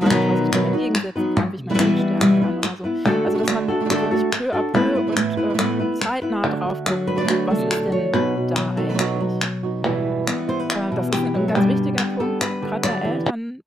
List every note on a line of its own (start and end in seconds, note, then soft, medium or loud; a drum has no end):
0.01 0.04 D#3 medium
0.01 0.04 F#3 medium
0.01 0.05 F#3 medium
0.01 0.04 B3 soft
0.01 0.05 B3 medium
0.01 0.05 D#4 soft
0.01 0.05 D#4 medium
0.01 0.05 F#4 soft
0.01 0.05 B4 medium
0.05 0.09 D#3 medium
0.05 0.09 F#3 medium
0.05 0.09 B3 medium
0.05 0.10 B3 medium
0.05 0.09 D#4 medium
0.05 0.10 D#4 medium
0.05 0.10 F#4 medium
0.05 0.10 B4 medium
0.10 0.30 B2 medium
0.10 0.51 B2 medium
0.10 0.51 D#3 medium
0.10 0.31 F#3 medium
0.10 0.52 F#3 medium
0.10 0.31 B3 medium
0.10 0.52 B3 medium
0.10 0.31 D#4 medium
0.10 0.52 D#4 loud
0.10 0.30 F#4 medium
0.10 0.52 B4 medium
0.10 clap medium
0.31 0.52 B3 soft
0.31 0.52 D#4 soft
0.31 0.51 F#4 soft
0.52 0.73 B2 medium
0.52 0.73 D#3 medium
0.52 0.73 F#3 medium
0.52 0.73 B3 medium
0.52 0.73 D#4 medium
0.52 0.72 F#4 medium
0.52 0.72 B4 medium
0.52 clap medium
0.73 0.94 F#3 soft
0.73 0.94 B3 soft
0.73 0.94 D#4 soft
0.73 0.94 F#4 soft
0.73 0.94 B4 medium
0.94 muted nylon-string guitar stroke soft
0.94 clap medium
1.16 1.37 F#3 soft
1.16 1.37 B3 soft
1.16 1.36 D#4 soft
1.16 1.36 B4 medium
1.37 muted nylon-string guitar stroke medium
1.69 1.73 B2 soft
1.69 1.73 E3 soft
1.69 1.73 G3 medium
1.69 1.73 G3 soft
1.69 1.73 B3 medium
1.69 1.74 B3 soft
1.69 1.74 E4 medium
1.69 1.74 E4 soft
1.69 1.74 B4 soft
1.74 1.78 B2 soft
1.74 1.78 E3 medium
1.74 1.78 G3 medium
1.74 1.78 G3 soft
1.74 1.78 B3 medium
1.74 1.78 E4 medium
1.74 1.79 E4 medium
1.74 1.78 B4 medium
1.78 1.99 E2 medium
1.78 1.99 B2 medium
1.78 2.19 E3 medium
1.78 1.99 E3 medium
1.78 2.20 G3 medium
1.78 1.99 G3 medium
1.78 2.20 B3 medium
1.78 1.99 B3 medium
1.78 2.21 E4 medium
1.78 1.98 E4 medium
1.78 2.21 B4 loud
1.78 clap medium
2.00 2.20 E3 soft
2.00 2.21 G3 soft
2.00 2.21 B3 soft
2.00 2.20 E4 soft
2.20 2.41 E2 medium
2.20 2.41 B2 medium
2.20 2.41 E3 medium
2.20 2.42 E3 medium
2.20 2.41 G3 medium
2.20 2.42 G3 medium
2.20 2.42 B3 medium
2.20 2.41 B3 medium
2.20 2.41 E4 medium
2.20 2.40 E4 medium
2.20 2.40 B4 medium
2.20 clap medium
2.42 2.62 E3 soft
2.42 2.63 G3 soft
2.42 2.63 B3 soft
2.42 2.62 E4 soft
2.42 2.63 E4 soft
2.42 2.62 B4 medium
2.63 muted nylon-string guitar stroke medium
2.63 clap medium
2.84 3.05 B3 soft
2.84 3.05 E4 soft
2.84 3.04 B4 medium
3.05 3.25 D3 medium
3.05 3.26 A3 medium
3.05 3.26 D4 medium
3.05 3.26 F#4 medium
3.05 3.25 A4 medium
3.05 muted nylon-string guitar stroke medium
3.26 3.33 A3 soft
3.26 3.34 D4 soft
3.26 3.47 D4 soft
3.26 3.34 F#4 soft
3.26 3.47 F#4 soft
3.26 3.47 A4 soft
3.34 3.37 D3 soft
3.34 3.38 A3 soft
3.34 3.38 D4 soft
3.34 3.39 F#4 soft
3.38 3.42 D3 medium
3.38 3.42 A3 soft
3.38 3.43 D4 soft
3.38 3.43 F#4 medium
3.43 3.46 D3 medium
3.43 3.47 A3 medium
3.43 3.47 D4 medium
3.43 3.48 F#4 medium
3.47 3.68 D3 medium
3.47 3.68 A3 medium
3.47 3.68 D4 medium
3.47 3.67 F#4 medium
3.47 muted nylon-string guitar stroke medium
3.47 clap medium
3.68 3.80 A3 soft
3.68 3.80 D4 soft
3.68 3.89 D4 soft
3.68 3.81 F#4 soft
3.68 3.89 F#4 medium
3.68 3.89 A4 medium
3.80 3.84 D3 soft
3.80 3.84 A3 soft
3.80 3.85 D4 soft
3.80 3.85 F#4 soft
3.85 3.88 D3 medium
3.85 3.89 A3 medium
3.85 3.89 D4 medium
3.85 3.89 F#4 medium
3.89 4.10 D3 medium
3.89 4.10 A3 medium
3.89 4.10 D4 medium
3.89 4.09 F#4 medium
3.89 4.11 F#4 medium
3.89 4.10 A4 medium
3.89 clap medium
4.11 4.31 A3 soft
4.11 4.31 D4 soft
4.11 4.32 D4 soft
4.11 4.31 F#4 soft
4.11 4.32 F#4 soft
4.11 4.31 A4 medium
4.32 muted nylon-string guitar stroke soft
4.32 clap medium
4.53 4.74 D4 soft
4.53 4.74 F#4 medium
4.53 4.73 A4 soft
4.74 4.94 A3 medium
4.74 4.95 B3 medium
4.74 4.95 E4 medium
4.74 4.94 B4 medium
4.74 muted nylon-string guitar stroke medium
4.94 5.06 A3 soft
4.94 5.07 B3 soft
4.94 5.15 B3 soft
4.94 5.07 E4 soft
4.94 5.16 E4 soft
4.94 5.16 B4 medium
5.07 5.10 E3 soft
5.07 5.11 A3 soft
5.07 5.11 B3 soft
5.07 5.11 E4 soft
5.12 5.15 E3 soft
5.12 5.16 A3 medium
5.12 5.16 B3 medium
5.12 5.16 E4 medium
5.16 5.37 A2 medium
5.16 5.37 E3 medium
5.16 5.37 A3 medium
5.16 5.37 B3 medium
5.16 5.36 E4 medium
5.16 muted nylon-string guitar stroke medium
5.16 clap medium
5.37 5.49 A3 soft
5.37 5.49 B3 soft
5.37 5.58 B3 soft
5.37 5.50 E4 soft
5.37 5.58 E4 soft
5.37 5.58 B4 medium
5.50 5.53 E3 soft
5.50 5.53 A3 soft
5.50 5.54 B3 soft
5.50 5.54 E4 soft
5.54 5.58 E3 medium
5.54 5.58 A3 medium
5.54 5.58 B3 medium
5.54 5.59 E4 medium
5.58 5.79 A2 medium
5.58 5.79 E3 medium
5.58 5.79 A3 medium
5.58 5.79 B3 medium
5.58 5.80 B3 medium
5.58 5.79 E4 medium
5.58 5.78 B4 medium
5.58 clap medium
5.80 6.01 A3 soft
5.80 6.01 B3 soft
5.80 6.00 B3 soft
5.80 6.00 E4 soft
5.80 6.01 E4 soft
5.80 6.00 B4 soft
6.01 muted nylon-string guitar stroke soft
6.01 clap medium
6.22 6.44 B3 soft
6.22 6.43 E4 soft
6.22 6.43 B4 soft
6.44 6.64 D3 medium
6.44 8.11 D3 medium
6.44 6.64 A3 medium
6.44 6.65 D4 medium
6.44 6.64 F#4 medium
6.65 6.86 A3 soft
6.65 6.86 D4 soft
6.65 6.85 F#4 soft
6.86 8.55 F#3 medium
6.86 muted nylon-string guitar stroke medium
6.86 clap medium
7.07 7.14 A3 soft
7.07 7.15 D4 soft
7.07 7.15 F#4 soft
7.07 7.50 B4 medium
7.15 7.19 D3 soft
7.15 7.19 A3 soft
7.15 7.19 D4 soft
7.15 7.20 F#4 soft
7.15 8.14 D5 medium
7.20 7.23 D3 soft
7.20 7.23 A3 soft
7.20 7.24 D4 soft
7.20 7.24 F#4 medium
7.24 7.27 D3 medium
7.24 7.28 A3 medium
7.24 7.28 D4 medium
7.24 7.29 F#4 medium
7.28 7.49 D3 medium
7.28 7.49 A3 medium
7.28 7.50 D4 medium
7.28 8.12 F#4 soft
7.28 7.49 F#4 medium
7.28 clap medium
7.50 8.11 A3 medium
7.50 7.70 A3 soft
7.50 7.71 D4 soft
7.50 7.70 F#4 soft
7.50 7.92 A4 soft
7.71 muted nylon-string guitar stroke soft
7.71 clap medium
7.92 8.14 A3 soft
7.92 8.14 D4 soft
7.92 8.13 F#4 soft
7.92 8.14 C#5 medium
8.13 9.82 B2 medium
8.13 8.34 B2 medium
8.13 8.35 F#3 medium
8.13 8.35 B3 medium
8.13 8.35 D#4 medium
8.13 8.34 F#4 medium
8.13 8.88 B4 medium
8.35 8.56 B3 soft
8.35 8.56 D#4 soft
8.35 8.56 F#4 soft
8.56 9.19 F#3 medium
8.56 muted nylon-string guitar stroke soft
8.56 clap medium
8.77 8.89 B3 soft
8.77 8.89 D#4 soft
8.77 8.89 F#4 soft
8.77 9.31 A4 medium
8.89 8.93 F#3 soft
8.89 8.93 B3 soft
8.89 8.94 D#4 soft
8.89 8.94 F#4 soft
8.89 9.85 B4 medium
8.94 8.97 F#3 medium
8.94 8.98 B3 medium
8.94 8.98 D#4 medium
8.94 8.98 F#4 medium
8.98 9.19 B2 medium
8.98 9.19 F#3 medium
8.98 9.20 B3 medium
8.98 9.20 D#4 medium
8.98 9.19 F#4 medium
8.98 clap medium
9.20 9.82 F#3 medium
9.20 9.41 B3 soft
9.20 9.41 D#4 soft
9.20 9.41 F#4 soft
9.41 muted nylon-string guitar stroke soft
9.41 clap medium
9.63 9.85 B3 soft
9.63 9.84 D#4 soft
9.63 9.84 F#4 soft
9.84 10.26 E2 medium
9.84 10.26 B2 medium
9.84 11.12 E3 medium
9.84 10.26 E3 medium
9.84 10.27 G3 medium
9.84 10.27 B3 medium
9.84 10.27 E4 medium
10.27 10.48 E3 soft
10.27 10.48 G3 soft
10.27 11.34 B3 medium
10.27 10.47 B3 soft
10.27 10.47 E4 soft
10.27 clap medium
10.48 10.91 E3 soft
10.48 10.91 G3 soft
10.48 10.90 B3 soft
10.48 10.89 E4 soft
10.48 10.60 C5 medium
10.60 11.56 B4 medium
10.70 clap medium
10.91 11.53 B2 medium
10.91 11.12 E3 soft
10.91 11.12 G3 soft
10.91 11.12 B3 soft
10.91 11.12 E4 soft
11.12 11.35 E3 soft
11.12 11.48 G4 medium
11.12 muted nylon-string guitar stroke medium
11.12 clap medium
11.34 11.56 E3 soft
11.34 11.56 F#3 medium
11.34 11.55 G3 soft
11.34 11.55 B3 soft
11.34 11.54 E4 soft
11.48 11.55 A4 medium
11.55 11.97 G2 medium
11.55 11.97 B2 medium
11.55 11.96 D3 medium
11.55 11.97 G3 medium
11.55 13.04 G3 medium
11.55 11.98 B3 medium
11.55 12.20 G4 medium
11.55 11.98 G4 medium
11.97 12.18 D3 soft
11.97 12.19 G3 soft
11.97 12.83 B3 medium
11.97 12.19 B3 soft
11.97 12.18 G4 soft
11.97 clap medium
12.19 12.63 D3 soft
12.19 12.62 G3 soft
12.19 12.62 B3 soft
12.19 12.61 G4 soft
12.19 12.41 A4 medium
12.41 13.27 B4 medium
12.41 clap medium
12.62 13.24 D3 medium
12.62 12.83 D3 soft
12.62 12.83 G3 soft
12.62 12.83 B3 soft
12.62 12.83 G4 soft
12.83 13.05 F#3 medium
12.83 13.27 D5 medium
12.83 muted nylon-string guitar stroke soft
12.83 clap medium
13.04 13.25 D3 soft
13.04 13.26 E3 medium
13.04 13.26 G3 soft
13.04 13.26 B3 soft
13.04 13.25 G4 soft
13.26 13.31 D3 medium
13.26 13.31 A3 medium
13.26 13.31 D4 medium
13.26 13.31 F#4 soft
13.26 13.31 F#4 medium